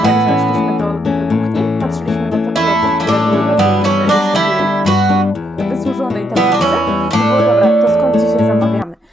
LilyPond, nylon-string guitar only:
\new Staff \with { instrumentName = "Nylon-string guitar" } { \time 7/8 \key a \mixolydian \tempo 4 = 119 a,8 <e a cis'>8 <e a cis'>8 e,8 <e a cis'>8 a,8 <e a cis'>8 | e,8 <e a cis'>8 <e a cis'>8 e,8 <e a cis'>8 a,8 <e a cis'>8 | g,8 <g b d'>8 <g b d'>8 d8 <g b d'>8 g,8 <g b d'>8 | e,8 <g b e'>8 <g b e'>8 b,8 <g b e'>8 e,8 <g b e'>8 |
a,8 <a e' cis''>8 <a e' cis''>8 e,8 <a e' cis''>8 a,8 <a cis' e'>8 | }